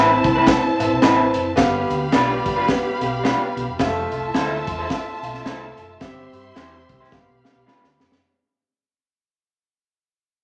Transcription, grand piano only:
0.00 0.37 C4 medium
0.00 0.37 B4 medium
0.00 0.37 E5 loud
0.46 0.72 C4 medium
0.46 0.72 B4 medium
0.46 0.72 E5 medium
0.79 0.97 C4 medium
0.79 0.97 B4 medium
0.79 0.97 E5 medium
1.01 1.47 C4 medium
1.01 1.47 B4 medium
1.01 1.10 D#5 medium
1.08 1.50 E5 medium
1.56 2.02 B3 loud
1.56 2.02 G4 medium
1.56 2.02 F5 loud
2.12 2.58 B3 medium
2.12 2.58 G4 medium
2.12 2.58 D5 medium
2.68 2.93 B3 medium
2.68 2.94 G4 medium
2.68 2.94 B4 medium
3.01 3.18 B3 medium
3.01 3.18 G4 medium
3.01 3.19 F5 medium
3.24 3.69 B3 medium
3.24 3.69 G4 medium
3.24 3.69 F5 medium
3.79 3.87 G3 medium
3.79 4.24 F4 loud
3.79 4.25 E5 loud
3.86 4.27 A3 loud
4.34 4.79 A3 medium
4.34 4.80 F4 medium
4.34 4.80 E5 medium
4.90 5.15 A3 medium
4.90 5.15 F4 medium
4.90 5.15 E5 loud
5.23 5.40 A3 medium
5.23 5.40 F4 medium
5.23 5.40 E5 medium
5.45 5.90 A3 medium
5.45 5.90 F4 medium
5.45 5.90 E5 medium
6.01 6.45 C4 loud
6.01 6.46 G4 medium
6.01 6.46 E5 loud
6.55 7.00 C4 medium
6.55 7.01 G4 medium
6.55 7.01 E5 medium
7.11 7.36 B3 medium
7.11 7.37 G4 medium
7.11 7.37 F5 medium
7.43 7.61 B3 medium
7.43 7.61 G4 medium
7.43 7.62 F5 medium
7.67 7.74 A3 medium
7.67 8.12 G4 medium
7.67 8.12 F5 medium
7.73 8.15 B3 medium

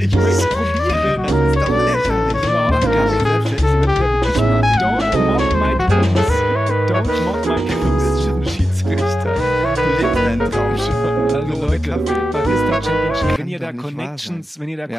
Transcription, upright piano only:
0.13 0.36 A#3 medium
0.13 0.36 C#4 medium
0.13 0.36 D#4 medium
0.13 0.37 F#4 medium
0.13 0.37 G#4 medium
1.28 1.51 A#3 medium
1.28 1.51 C#4 medium
1.28 1.51 D#4 medium
1.28 1.52 F#4 medium
1.28 1.52 A#4 medium
1.66 1.89 B3 medium
1.66 1.90 C#4 medium
1.66 1.90 D4 medium
1.66 1.90 F#4 medium
1.66 1.90 A4 medium
2.82 3.05 A#3 medium
2.82 3.05 C4 medium
2.82 3.05 D4 medium
2.82 3.06 F4 medium
2.82 3.06 A#4 medium
4.35 4.58 B3 medium
4.35 4.58 C#4 medium
4.35 4.59 D#4 medium
4.35 4.59 E4 medium
4.35 4.59 G#4 medium
5.13 5.72 G#3 medium
5.13 5.72 C4 medium
5.13 5.72 D#4 medium
5.13 5.72 F#4 medium
5.13 5.72 A4 medium
7.44 7.81 B3 medium
7.44 7.82 D#4 medium
7.44 7.83 F#4 medium
7.44 7.83 A#4 medium
7.82 8.41 B3 medium
7.82 8.42 D#4 soft
7.82 8.42 E4 soft
7.82 8.42 G#4 medium
8.84 8.96 A#3 medium
8.84 8.96 C#4 medium
8.84 8.97 E4 medium
8.84 8.97 G#4 medium
10.00 10.12 A#3 medium
10.00 10.12 C#4 medium
10.00 10.12 D#4 medium
10.00 10.13 F#4 medium
11.16 11.28 C4 medium
11.16 11.28 C#4 medium
11.16 11.28 E4 medium
11.16 11.28 G#4 medium
11.93 12.05 B3 medium
11.93 12.05 C#4 medium
11.93 12.05 F#4 medium
11.93 12.05 G4 medium
12.45 12.68 B3 medium
12.45 12.68 D#4 medium
12.45 12.69 F#4 medium
12.45 12.69 A#4 medium

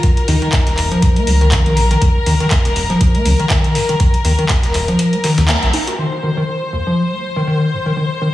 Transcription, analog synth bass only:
0.28 0.37 D#2 medium
0.67 0.96 D#1 medium
1.02 1.11 D#1 loud
1.27 1.58 C#2 medium
1.66 1.95 A#1 medium
2.02 2.18 D#1 loud
2.26 2.35 D#2 medium
2.65 2.94 D#1 medium
3.01 3.10 A#1 medium
3.25 3.34 C#2 medium
4.25 4.34 D#2 medium
4.63 4.93 D#1 medium
5.38 5.52 D#2 medium
5.63 5.69 A#1 loud

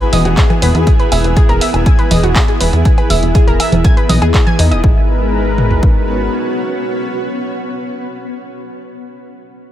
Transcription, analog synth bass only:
0.13 0.23 E1 loud
0.25 0.35 E1 medium
0.62 0.73 E1 medium
0.75 0.85 E2 medium
1.12 1.22 E1 loud
1.24 1.35 E1 medium
1.49 1.59 E1 medium
1.74 1.84 E1 medium
2.11 2.21 E1 loud
2.23 2.34 E1 medium
2.61 2.71 E1 medium
2.73 2.83 E2 medium
3.10 3.21 E1 loud
3.23 3.33 E1 medium
3.47 3.58 E1 medium
3.72 3.83 E1 medium
4.09 4.20 B1 loud
4.22 4.32 E2 medium
4.59 4.73 E2 medium
4.71 4.82 E1 medium
4.84 6.28 G#1 loud

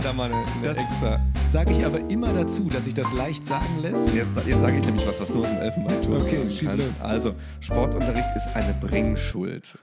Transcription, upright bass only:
0.00 0.44 A1 medium
0.44 0.89 A#1 medium
0.89 1.34 C2 medium
1.35 1.79 C#2 medium
1.80 2.24 D#2 loud
2.25 2.69 F2 medium
2.70 3.14 A2 medium
3.15 3.59 D3 medium
3.61 4.05 C3 medium
4.07 4.21 A2 medium
4.21 4.35 G2 medium
4.36 4.50 E2 medium
4.51 4.95 G2 loud
4.98 5.99 F2 medium
6.03 6.17 G2 medium
6.18 6.32 E2 medium
6.34 7.66 D2 medium
7.69 8.56 G1 medium
8.59 9.02 C2 medium
9.04 9.32 F1 medium

